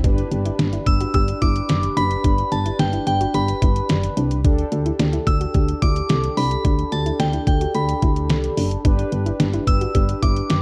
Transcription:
0.04 G1 D4 G4 B4, kick, closed hi-hat
0.18 closed hi-hat
0.32 G1, closed hi-hat
0.45 E4, closed hi-hat
0.59 G1 D4, snare, closed hi-hat
0.73 E4, closed hi-hat
0.86 G1 E6, kick, closed hi-hat
1.01 F#4, closed hi-hat
1.14 G1 G4 E6, kick, closed hi-hat
1.28 closed hi-hat
1.42 G1 E4 D6, kick, closed hi-hat
1.56 closed hi-hat
1.69 F#1, snare, closed hi-hat
1.83 closed hi-hat
1.97 F#1 D4 B5, closed hi-hat
2.11 closed hi-hat
2.24 G1 D4, kick, closed hi-hat
2.38 closed hi-hat
2.52 G1 A5, closed hi-hat
2.66 E4, closed hi-hat
2.79 G1 D4 G5, snare, closed hi-hat
2.93 E4, closed hi-hat
3.07 G1 G5, closed hi-hat
3.21 F#4, closed hi-hat
3.34 G1 G4 B5, closed hi-hat
3.48 closed hi-hat
3.62 G1 E4, kick, closed hi-hat
3.76 closed hi-hat
3.89 F#1, snare, closed hi-hat
4.03 closed hi-hat
4.17 C2 D4, closed hi-hat
4.31 closed hi-hat
4.44 D2 D4 G4 A4, kick, closed hi-hat
4.58 closed hi-hat
4.72 D2, closed hi-hat
4.86 E4, closed hi-hat
4.99 D2 D4, snare, closed hi-hat
5.13 E4, closed hi-hat
5.27 D2 E6, kick, closed hi-hat
5.41 F#4, closed hi-hat
5.54 D2 G4, kick, closed hi-hat
5.68 closed hi-hat
5.82 D2 E4 D6, kick, closed hi-hat
5.96 closed hi-hat
6.09 C2, snare, closed hi-hat
6.24 closed hi-hat
6.37 C2 D4 B5, open hi-hat
6.51 closed hi-hat
6.65 D2 D4, kick, closed hi-hat
6.79 closed hi-hat
6.92 D2 A5, closed hi-hat
7.06 E4, closed hi-hat
7.20 D2 D4 G5, snare, closed hi-hat
7.33 E4, closed hi-hat
7.47 D2 G5, kick, closed hi-hat
7.61 F#4, closed hi-hat
7.75 D2 G4 B5, closed hi-hat
7.89 closed hi-hat
8.02 D2 E4, kick, closed hi-hat
8.16 closed hi-hat
8.30 C2, snare, closed hi-hat
8.44 closed hi-hat
8.57 F#1 D4, open hi-hat
8.71 closed hi-hat
8.85 G1 D4 G4 B4, kick, closed hi-hat
8.99 closed hi-hat
9.12 G1, closed hi-hat
9.26 E4, closed hi-hat
9.40 G1 D4, snare, closed hi-hat
9.53 E4, closed hi-hat
9.67 G1 E6, kick, closed hi-hat
9.81 F#4, closed hi-hat
9.95 G1 G4, kick, closed hi-hat
10.09 closed hi-hat
10.22 G1 E4 D6, kick, closed hi-hat
10.36 closed hi-hat
10.50 F#1, snare, closed hi-hat

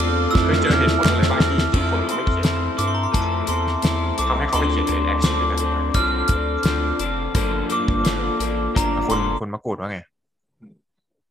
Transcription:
Already playing: A3 C4 D4 F4 A4 D5 C6 D6
0.00 E2 C4 F4 A4, ride
0.31 F3 A3 C4 F4 E6
0.35 F2 C4 E4 A4, kick, snare
0.53 snare
0.67 E2 E4 A4 F6, snare
0.71 C4
0.87 snare
1.03 F2 A3 C4 E4 A4, snare, clap
1.22 snare
1.37 E2 C4 E4 A4, snare
1.58 snare
1.72 F2 F3 A3 C4 E4 A4, kick, crash
2.07 C4 E4 A4, closed hi-hat
2.12 C6
2.27 F2, kick
2.42 A3 C4 E4 A4, snare, closed hi-hat
2.77 G2 C4 E4 A4 D6, closed hi-hat
2.88 C6
2.95 A#5
3.03 C6
3.12 F2 F3 A3 C4 E4 A4 A5, kick, closed hi-hat
3.46 E2 C4 E4 A4 C6, closed hi-hat
3.67 snare
3.82 E2 A3 C4 E4 A4, snare, closed hi-hat
4.18 C2 C4 E4 A4 D6, closed hi-hat
4.53 D2 D3 F3 C4 D4 A4 C6, closed hi-hat
4.87 D2 D4 A4, closed hi-hat
4.91 C4
5.22 F3 C4 D6, snare, closed hi-hat
5.26 D4 A4
5.58 A4, closed hi-hat
5.62 C4 D4
5.94 C2 D3 F3 C4 D4 A4 F6, kick, closed hi-hat
6.28 D2 D4 A4, kick, closed hi-hat
6.33 C4
6.63 D2 F3 C4 D4, snare, closed hi-hat
6.68 A4
6.99 F1 C4 D4 A4, closed hi-hat
7.34 G1 G2 D3 F3 A#3 D4 A4, kick, closed hi-hat
7.69 F3 A#3 D4 A4 D6, closed hi-hat
7.88 G1, kick
8.04 F3 A#3 D4 A4, snare, closed hi-hat
8.39 A1 F3 A#3 D4 A4, closed hi-hat
8.74 G1 G2 D3 F3 A#3 D4 A#5, kick, closed hi-hat
9.10 F1 F3 A#3 D4 A4 C6, closed hi-hat

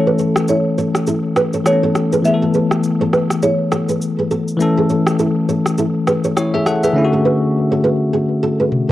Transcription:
Already playing: E3 A3 C#4 A4 C#5
0.07 G#4 B4
0.18 A4 C#5, shaker
0.36 cross-stick, shaker
0.48 E4 A4 C#5, shaker
0.78 A4 C#5, shaker
0.95 cross-stick, shaker
1.07 E4 A4, shaker
1.36 G#4 B4, cross-stick, shaker
1.53 A4 C#5, shaker
1.64 E3 A3 B3 A4 C#5, cross-stick, shaker
1.73 C#4
1.83 A4 C#5
1.95 cross-stick, shaker
2.12 G#4 B4, shaker
2.22 E3 A3 B3 E5, shaker
2.27 G#4
2.34 A4
2.42 F#4 A4
2.54 G#4 B4, shaker
2.71 cross-stick, shaker
2.83 shaker
3.01 A4 C#5
3.13 G#4 B4, cross-stick, shaker
3.30 cross-stick, shaker
3.43 E4 G#4 C#5, shaker
3.72 F#4 A4, cross-stick, shaker
3.89 G#4 B4, shaker
4.02 shaker
4.19 G#4 B4
4.31 F#4 A4, shaker
4.48 shaker
4.57 E3 A3 C#4, shaker
4.62 A4
4.78 G#4 B4
4.89 A4 C#5, shaker
5.07 cross-stick, shaker
5.19 E4 A4, shaker
5.49 A4 C#5, shaker
5.66 cross-stick, shaker
5.78 E4 A4, shaker
6.07 G#4 B4, cross-stick, shaker
6.24 A4 C#5, shaker
6.37 E4 C#5, cross-stick, shaker
6.54 G#4 A4 C#5 E5
6.66 A4 F#5, cross-stick, shaker
6.83 G#4 B4 E5, shaker
6.93 D3 A3 C#4
6.98 E4
7.05 F#4
7.13 F#4 A4
7.25 G#4 B4
7.72 A4 C#5
7.84 G#4 B4
8.13 D4 G#4
8.43 F#4 A4
8.60 G#4 B4
8.72 high tom

